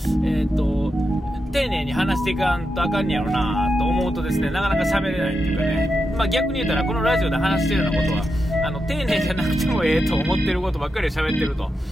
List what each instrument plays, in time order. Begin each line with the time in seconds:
0.05 tonewheel organ D#3 G#3 B3 D#4, ambient pad D#3 B3 G#4 D#5, flute G#5
0.50 tonewheel organ D#3 G#3 B3 D#4, flute D#5
0.92 tonewheel organ D#3 G#3 B3 D#4, flute F#5
1.09 flute G#5
1.22 flute G#5
1.68 flute G#5
1.96 tonewheel organ D#3 G#3 B3 D#4
2.10 flute B5
2.39 flute G#5
2.84 tonewheel organ D#3 G#3 B3 D#4, flute G#5
3.13 flute F#5
3.26 tonewheel organ D#3 G#3 B3 D#4, flute F#5
3.55 flute G#5
4.29 tonewheel organ D#3 G#3 B3 D#4
4.71 tonewheel organ E3 G#3 C#4 D#4, ambient pad E3 C#4, flute E5
5.17 tonewheel organ E3 G#3 C#4 D#4, flute C#5
5.58 tonewheel organ E3 G#3 C#4 D#4, flute D#5
5.76 flute E5
5.88 flute E5
6.33 flute E5
6.62 tonewheel organ E3 G#3 C#4 D#4
6.75 flute F#5
7.04 flute E5
7.50 tonewheel organ E3 G#3 C#4 D#4, flute E5
7.79 flute D#5
7.92 tonewheel organ E3 G#3 C#4 D#4, flute D#5
8.50 flute E5
9.08 tonewheel organ E3 G#3 C#4 D#4, flute D#5
9.37 tonewheel organ D#3 G#3 B3 D#4
9.83 tonewheel organ D#3 G#3 B3 D#4
10.24 tonewheel organ D#3 G#3 B3 D#4
11.28 tonewheel organ D#3 G#3 B3 D#4